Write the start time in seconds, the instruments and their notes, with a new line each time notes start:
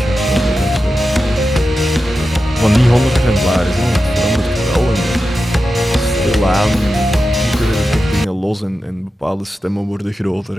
Already playing: fingered electric bass G#1, overdriven electric guitar G#2 D#3 G#3 C4 D#4 G#4, upright piano C4 D#4 G#4 C5, soft synth lead C5
0.16 overdriven electric guitar G#3 C4 D#4 G#4, soft synth lead D#5, open hi-hat
0.26 fingered electric bass C2
0.35 clean electric guitar G#3, kick, snare, hi-hat pedal, ride
0.46 overdriven electric guitar G#2 D#3 G#3 C4 D#4 G#4
0.56 fingered electric bass C2, clean electric guitar C4, soft synth lead F5, open hi-hat
0.76 overdriven electric guitar G#2 D#3 G#3 C4 D#4 G#4, soft synth lead D#5, kick, ride
0.95 overdriven electric guitar G#2 D#3 G#3 C4 D#4 G#4, open hi-hat
1.16 fingered electric bass G#1, clean electric guitar G#3, kick, snare, hi-hat pedal, ride
1.25 overdriven electric guitar G#2 D#3 G#3 C4 D#4 G#4
1.36 fingered electric bass C#2, clean electric guitar C4, soft synth lead C5, open hi-hat
1.55 fingered electric bass D#2, overdriven electric guitar D#3 A#3 D#4 F#4, upright piano A#3 D#4 F#4 A#4, soft synth lead A#4, kick, hi-hat pedal, ride
1.75 fingered electric bass D#2, overdriven electric guitar D#3 A#3 D#4 F#4, soft synth lead A#4, open hi-hat
1.95 clean electric guitar F#3, kick, snare, ride
2.05 overdriven electric guitar D#3 A#3 D#4 F#4
2.15 fingered electric bass D#2, clean electric guitar G#3, open hi-hat
2.26 clean electric guitar A#3
2.35 overdriven electric guitar D#3 A#3 D#4 F#4, soft synth lead D#5, kick, hi-hat pedal, ride
2.54 overdriven electric guitar D#3 A#3 D#4 F#4, open hi-hat
2.75 fingered electric bass F#2, clean electric guitar F#3, soft synth lead C#5, kick, snare, hi-hat pedal, ride
2.85 overdriven electric guitar D#3 A#3 D#4 F#4
2.95 fingered electric bass C2, clean electric guitar A#3, open hi-hat
3.06 soft synth lead C5
3.14 fingered electric bass C#2, overdriven electric guitar C#3 F3 G#3 C#4 F4, upright piano G#3 C#4 F4 G#4, kick, hi-hat pedal, ride
3.34 overdriven electric guitar F3 G#3 C#4 F4, soft synth lead D#5, open hi-hat
3.45 fingered electric bass F2
3.55 clean electric guitar F3, kick, snare, hi-hat pedal, ride
3.65 overdriven electric guitar C#3 F3 G#3 C#4 F4
3.75 clean electric guitar G#3, soft synth lead F5, open hi-hat
3.95 overdriven electric guitar C#3 F3 G#3 C#4 F4, soft synth lead D#5, kick, hi-hat pedal, ride
4.14 overdriven electric guitar C#3 F3 G#3 C#4 F4, open hi-hat
4.35 fingered electric bass F2, clean electric guitar F3, kick, snare, ride
4.45 overdriven electric guitar C#3 F3 G#3 C#4 F4
4.54 fingered electric bass A#1, overdriven electric guitar A#2 F3 A#3 C#4 F4, upright piano A#3 C#4 F4 A#4, soft synth lead C#5, open hi-hat
4.75 fingered electric bass A#1, clean electric guitar A#2, soft synth lead C#5, kick, hi-hat pedal, ride
4.95 fingered electric bass A#1, overdriven electric guitar F3 A#3 C#4 F4, soft synth lead C5, open hi-hat
5.15 clean electric guitar F3, kick, snare, ride
5.25 overdriven electric guitar A#2 F3 A#3 C#4 F4
5.34 fingered electric bass A#1, clean electric guitar A#3, open hi-hat
5.54 overdriven electric guitar A#2 F3 A#3 C#4 F4, soft synth lead A#4, kick, hi-hat pedal, ride
5.74 overdriven electric guitar A#2 F3 A#3 C#4 F4, open hi-hat
5.94 fingered electric bass C#2, clean electric guitar F3, soft synth lead C#5, kick, snare, hi-hat pedal, ride
6.04 overdriven electric guitar A#2 F3 A#3 C#4 F4
6.13 fingered electric bass F#1, clean electric guitar G#3, upright piano A#3 C#4 F4 A#4, open hi-hat
6.24 clean electric guitar A#3, soft synth lead C5
6.32 fingered electric bass G#1, overdriven electric guitar G#2 D#3 G#3 C4 D#4 G#4, upright piano C4 D#4 G#4 C5, kick, hi-hat pedal, ride, tambourine
6.53 overdriven electric guitar G#3 C4 D#4 G#4, soft synth lead D#5, open hi-hat, tambourine
6.64 fingered electric bass C2
6.73 clean electric guitar G#3, kick, snare, hi-hat pedal, ride, tambourine
6.83 overdriven electric guitar G#2 D#3 G#3 C4 D#4 G#4
6.94 fingered electric bass C2, clean electric guitar C4, soft synth lead F5, open hi-hat, tambourine
7.13 overdriven electric guitar G#2 D#3 G#3 C4 D#4 G#4, soft synth lead D#5, kick, hi-hat pedal, ride, tambourine
7.32 overdriven electric guitar G#2 D#3 G#3 C4 D#4 G#4, upright piano C4 D#4 G#4 C5, open hi-hat, tambourine
7.53 fingered electric bass G#1, clean electric guitar G#3, kick, snare, ride, tambourine
7.63 overdriven electric guitar G#2 D#3 G#3 C4 D#4 G#4
7.73 fingered electric bass C#2, clean electric guitar C4, soft synth lead C5, open hi-hat, tambourine
7.90 fingered electric bass D#2, overdriven electric guitar D#3 A#3 D#4 F#4, upright piano A#3 D#4 F#4 A#4, soft synth lead A#4, kick, ride, tambourine
8.12 fingered electric bass D#2, overdriven electric guitar D#3 A#3 D#4 F#4, soft synth lead A#4, open hi-hat, tambourine